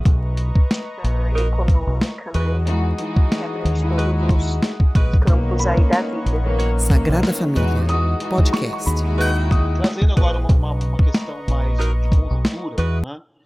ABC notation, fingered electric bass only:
X:1
M:4/4
L:1/16
Q:"Swing 16ths" 1/4=92
K:B
V:1 name="Fingered electric bass" clef=bass
B,,,3 z3 A,,,4- A,,, B,,, z2 E,,2- | E,,2 z4 D,,6 z2 A,,,2 | B,,,3 z3 A,,,4- A,,, B,,, z2 E,,2- | E,,2 z4 D,,6 z2 A,,,2 |
B,,,3 z3 A,,,4- A,,, B,,, z2 E,,2 |]